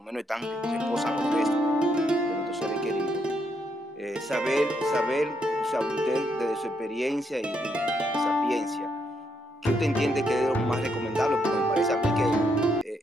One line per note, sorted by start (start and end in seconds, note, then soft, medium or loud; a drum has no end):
0.42 0.70 A3 medium
0.64 2.35 A#3 medium
0.80 1.06 C4 medium
0.96 1.17 D4 medium
1.06 1.20 C4 medium
1.18 2.81 C4 medium
1.18 1.24 D4 medium
1.24 1.46 D4 medium
1.31 1.88 E4 medium
1.46 2.95 D4 medium
1.82 1.94 F4 medium
1.94 2.15 E4 medium
1.94 2.03 F4 medium
2.09 3.44 F4 medium
2.61 2.67 G4 medium
2.67 2.76 G4 soft
2.76 2.82 G4 soft
2.82 2.90 G4 soft
2.90 2.99 G4 medium
3.00 3.07 G4 soft
3.08 3.14 G4 medium
3.15 3.24 G4 soft
3.24 3.29 G4 medium
3.30 4.55 G4 medium
4.16 4.70 A#4 medium
4.33 4.56 C5 medium
4.46 5.45 D5 medium
4.57 5.62 C5 medium
4.70 4.87 A#4 medium
4.81 5.01 A4 medium
4.95 5.48 A#4 medium
5.42 5.97 A4 medium
5.81 5.89 G4 medium
5.90 6.15 G4 soft
5.97 7.14 A4 medium
6.15 7.41 G4 medium
7.44 7.64 E5 medium
7.54 7.99 D5 medium
7.65 7.81 E5 medium
7.75 8.64 F5 medium
7.88 8.71 G5 medium
8.00 8.98 D5 medium
8.14 9.64 D4 medium
9.65 11.01 F4 medium
9.65 frame drum medium
9.65 darbuka dum medium
9.95 11.22 G4 medium
9.95 darbuka tek medium
9.95 frame drum medium
10.26 10.79 A4 medium
10.55 frame drum medium
10.55 darbuka dum medium
10.73 10.85 A#4 medium
10.85 11.21 A#4 medium
10.85 darbuka ka soft
11.15 12.32 A4 medium
11.44 12.57 G4 medium
11.44 darbuka tek medium
11.44 frame drum medium
11.76 12.38 F4 medium
12.03 12.27 D4 medium
12.03 darbuka dum medium
12.03 frame drum medium
12.28 12.81 D4 soft
12.32 12.68 E4 medium
12.32 darbuka tek medium
12.32 frame drum medium
12.57 12.81 G4 medium
12.62 12.81 F4 medium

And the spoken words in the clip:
lo menos están, reposan los restos de, de nuestros seres queridos. Eh, saber, saber, o sea, usted desde su experiencia y, y, y, sapiencia, ¿qué usted entiende que es lo más recomendable? Porque me parece a mí que eh,